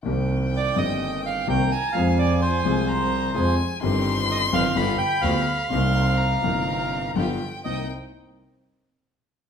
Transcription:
<<
  \new Staff \with { instrumentName = "Violin" } { \time 4/4 \key c \minor \tempo 4 = 127 g''2. bes''4 | aes''2 bes''4 aes''4 | c'''2 b''2 | c'''4 bes''2 g''4 |
g''8 r2. r8 | }
  \new Staff \with { instrumentName = "Bandoneon" } { \time 4/4 \key c \minor r4 d''8 ees''4 f''8 g''8 aes''8 | f''8 d''8 c''2~ c''8 r8 | r4 ees''8 f''4 g''8 f''4~ | f''2. r4 |
ees''8 r2. r8 | }
  \new Staff \with { instrumentName = "String section" } { \time 4/4 \key c \minor r1 | r1 | <c' ees' g'>4. <c' ees' g'>8 <b f' g'>8 r8 <b f' g'>8 r8 | <c' ees' bes'>4. <c' ees' bes'>4. <b f' g'>8 r8 |
<c' ees' bes'>8 r2. r8 | }
  \new Staff \with { instrumentName = "Grand piano" } { \clef bass \time 4/4 \key c \minor <c, c ees bes c' g'>4. <g,, g, ees bes c' g'>4. <c, c ees bes c' g'>8 r8 | <f, f aes c' aes'>4. <c, c f aes c' aes'>4. <f, f aes c' aes'>8 r8 | <g,, g, ees g c' g'>4. <g,, g, ees g c' g'>8 <g,, g, d g b f'>8 r8 <d, d g b f'>8 r8 | <c, c g bes ees'>4. <g,, g, c g bes ees'>4. <g,, g, d g b f'>8 r8 |
<c, bes c' ees'>8 r2. r8 | }
  \new Staff \with { instrumentName = "Double bass" } { \clef bass \time 4/4 \key c \minor c,4. g,,4. c,8 r8 | f,4. c,4. f,8 r8 | g,,4. g,,8 g,,8 r8 d,8 r8 | c,4. g,,4. g,,8 r8 |
c,8 r2. r8 | }
>>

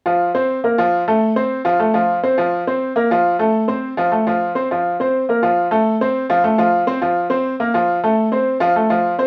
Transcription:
\new Staff \with { instrumentName = "Upright piano" } { \time 4/4 \key f \phrygian \tempo 4 = 207 <f f'>4 <c' c''>4 <bes bes'>8 <f f'>4 <a a'>8~ | <a a'>8 <c' c''>4 <f f'>8 <a a'>8 <f f'>4 <c' c''>8 | <f f'>4 <c' c''>4 <bes bes'>8 <f f'>4 <a a'>8~ | <a a'>8 <c' c''>4 <f f'>8 <a a'>8 <f f'>4 <c' c''>8 |
<f f'>4 <c' c''>4 <bes bes'>8 <f f'>4 <a a'>8~ | <a a'>8 <c' c''>4 <f f'>8 <a a'>8 <f f'>4 <c' c''>8 | <f f'>4 <c' c''>4 <bes bes'>8 <f f'>4 <a a'>8~ | <a a'>8 <c' c''>4 <f f'>8 <a a'>8 <f f'>4 <c' c''>8 | }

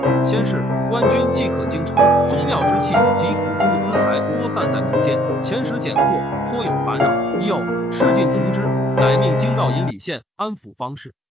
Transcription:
<<
  \new Staff \with { instrumentName = "Upright piano" } { \time 6/8 \key aes \major \tempo 4. = 61 << { c''4. c''4. | aes''4 g''8 f''4 f''8 | ees''4 des''8 c''4. | aes''4 g''8 f''4. |
c''4. c''4. | } \\ { e'4. a'4. | d''4. bes'4. | c''4. ees'4. | f''4. des''4. |
e'4. aes'4. | } >> }
  \new Staff \with { instrumentName = "Upright piano" } { \clef bass \time 6/8 \key aes \major <c, c>8 g8 c8 <f,, f,>8 c8 a8 | <f,, f,>8 d8 d'8 <g,, g,>8 ees8 g8 | <aes,, aes,>8 ees8 c8 ees8 c'8 ees8 | des,8 aes,8 des8 <bes,, bes,>8 f8 bes8 |
<c, c>8 g8 c8 <c, c>8 aes8 c8 | }
>>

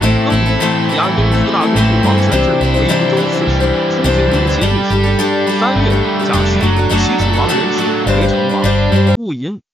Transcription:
<<
  \new Staff \with { instrumentName = "Tonewheel organ" } { \time 4/4 \key c \lydian \tempo 4 = 105 <e' a' c'' e''>1 | <e' g' c'' d''>1 | <d' g' a' d''>2.~ <d' g' a' d''>8 <d' fis' a' d''>8~ | <d' fis' a' d''>2 <d' g' c'' d''>2 | }
  \new Staff \with { instrumentName = "Steel-string acoustic guitar" } { \time 4/4 \key c \lydian <a, e a c' e' a'>8 <a c' e' a'>16 <a c' e' a'>16 <a, e a c' e' a'>8 <a c' e' a'>16 <a c' e' a'>8 <a c' e' a'>8 <a c' e' a'>16 <a, e a c' e' a'>8 <a c' e' a'>16 <a c' e' a'>16 | <c e g d' e' c''>8 <g d' e' c''>16 <g d' e' c''>16 <c e g d' e' c''>8 <g d' e' c''>16 <g d' e' c''>8 <g d' e' c''>8. <c e g d' e' c''>8 <g d' e' c''>16 <g d' e' c''>16 | <g d' g' a'>8 <g d' g' a'>16 <d' g' a'>16 <g d' g' a'>8 <g d' g' a'>8. <d' g' a'>8 <d' g' a'>16 <g d' g' a'>8 <a d' fis' a'>16 <d' fis' a'>16 | <fis a d' fis' a'>8 <a d' fis' a'>16 <d' fis' a'>16 <fis a d' fis' a'>8 <a d' fis' a'>8 <g d' g' c''>16 <d' g' c''>8 <d' g' c''>16 <g d' g' c''>8 <g d' g' c''>16 <d' g' c''>16 | }
  \new Staff \with { instrumentName = "Overdriven electric guitar" } { \clef bass \time 4/4 \key c \lydian a,8 e'8 c'8 e8 a8 e8 c'8 e8 | c8 e'8 d'8 e8 g8 e8 d'8 e8 | g8 g'8 d'8 g8 a8 g8 d'8 fis8 | fis8 a'8 d'8 fis8 g,8 g8 d'8 g8 | }
  \new Staff \with { instrumentName = "Fingered electric bass" } { \clef bass \time 4/4 \key c \lydian a,,16 r16 a,,8 r4 a,,8 r8 a,,8 g,8 | c,16 r16 c,8 r4 c,8 r8 c,8 d,8 | g,,16 r16 g,,8 r4 g,,8 r8 f,,8 fis,,8 | fis,,16 r16 fis,,8 r4 g,,8 r8 g,,8 g,8 | }
>>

